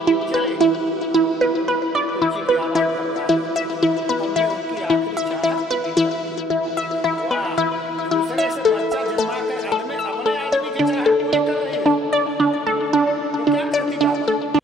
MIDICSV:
0, 0, Header, 1, 2, 480
1, 0, Start_track
1, 0, Tempo, 535714
1, 68, Time_signature, 4, 2, 24, 8
1, 13078, End_track
2, 0, Start_track
2, 0, Title_t, "Synth arpeggio sound"
2, 0, Program_c, 0, 84
2, 67, Note_on_c, 0, 64, 76
2, 247, Note_off_c, 0, 64, 0
2, 307, Note_on_c, 0, 71, 67
2, 487, Note_off_c, 0, 71, 0
2, 546, Note_on_c, 0, 64, 99
2, 775, Note_off_c, 0, 64, 0
2, 1028, Note_on_c, 0, 64, 82
2, 1207, Note_off_c, 0, 64, 0
2, 1266, Note_on_c, 0, 71, 71
2, 1375, Note_off_c, 0, 71, 0
2, 1507, Note_on_c, 0, 71, 77
2, 1736, Note_off_c, 0, 71, 0
2, 1747, Note_on_c, 0, 74, 80
2, 1927, Note_off_c, 0, 74, 0
2, 1986, Note_on_c, 0, 64, 77
2, 2166, Note_off_c, 0, 64, 0
2, 2227, Note_on_c, 0, 71, 74
2, 2407, Note_off_c, 0, 71, 0
2, 2466, Note_on_c, 0, 64, 100
2, 2695, Note_off_c, 0, 64, 0
2, 2948, Note_on_c, 0, 64, 86
2, 3127, Note_off_c, 0, 64, 0
2, 3189, Note_on_c, 0, 76, 94
2, 3368, Note_off_c, 0, 76, 0
2, 3429, Note_on_c, 0, 64, 72
2, 3608, Note_off_c, 0, 64, 0
2, 3667, Note_on_c, 0, 71, 79
2, 3847, Note_off_c, 0, 71, 0
2, 3907, Note_on_c, 0, 64, 100
2, 4135, Note_off_c, 0, 64, 0
2, 4388, Note_on_c, 0, 64, 76
2, 4567, Note_off_c, 0, 64, 0
2, 4629, Note_on_c, 0, 76, 103
2, 4808, Note_off_c, 0, 76, 0
2, 4867, Note_on_c, 0, 64, 84
2, 5047, Note_off_c, 0, 64, 0
2, 5111, Note_on_c, 0, 71, 70
2, 5289, Note_off_c, 0, 71, 0
2, 5347, Note_on_c, 0, 64, 94
2, 5576, Note_off_c, 0, 64, 0
2, 5827, Note_on_c, 0, 64, 77
2, 6007, Note_off_c, 0, 64, 0
2, 6067, Note_on_c, 0, 76, 92
2, 6247, Note_off_c, 0, 76, 0
2, 6309, Note_on_c, 0, 64, 78
2, 6488, Note_off_c, 0, 64, 0
2, 6548, Note_on_c, 0, 71, 78
2, 6727, Note_off_c, 0, 71, 0
2, 6789, Note_on_c, 0, 64, 104
2, 7016, Note_off_c, 0, 64, 0
2, 7268, Note_on_c, 0, 64, 76
2, 7447, Note_off_c, 0, 64, 0
2, 7509, Note_on_c, 0, 76, 97
2, 7688, Note_off_c, 0, 76, 0
2, 7749, Note_on_c, 0, 69, 78
2, 7928, Note_off_c, 0, 69, 0
2, 7988, Note_on_c, 0, 76, 74
2, 8167, Note_off_c, 0, 76, 0
2, 8227, Note_on_c, 0, 69, 103
2, 8456, Note_off_c, 0, 69, 0
2, 8707, Note_on_c, 0, 69, 85
2, 8887, Note_off_c, 0, 69, 0
2, 8948, Note_on_c, 0, 88, 96
2, 9127, Note_off_c, 0, 88, 0
2, 9189, Note_on_c, 0, 69, 71
2, 9416, Note_off_c, 0, 69, 0
2, 9427, Note_on_c, 0, 73, 76
2, 9655, Note_off_c, 0, 73, 0
2, 9667, Note_on_c, 0, 62, 77
2, 9847, Note_off_c, 0, 62, 0
2, 9906, Note_on_c, 0, 69, 72
2, 10086, Note_off_c, 0, 69, 0
2, 10147, Note_on_c, 0, 62, 97
2, 10376, Note_off_c, 0, 62, 0
2, 10625, Note_on_c, 0, 62, 81
2, 10806, Note_off_c, 0, 62, 0
2, 10867, Note_on_c, 0, 74, 98
2, 11047, Note_off_c, 0, 74, 0
2, 11109, Note_on_c, 0, 62, 76
2, 11288, Note_off_c, 0, 62, 0
2, 11349, Note_on_c, 0, 69, 79
2, 11528, Note_off_c, 0, 69, 0
2, 11587, Note_on_c, 0, 62, 95
2, 11816, Note_off_c, 0, 62, 0
2, 12070, Note_on_c, 0, 62, 74
2, 12249, Note_off_c, 0, 62, 0
2, 12308, Note_on_c, 0, 74, 101
2, 12487, Note_off_c, 0, 74, 0
2, 12550, Note_on_c, 0, 62, 91
2, 12728, Note_off_c, 0, 62, 0
2, 12791, Note_on_c, 0, 69, 74
2, 12969, Note_off_c, 0, 69, 0
2, 13031, Note_on_c, 0, 62, 102
2, 13078, Note_off_c, 0, 62, 0
2, 13078, End_track
0, 0, End_of_file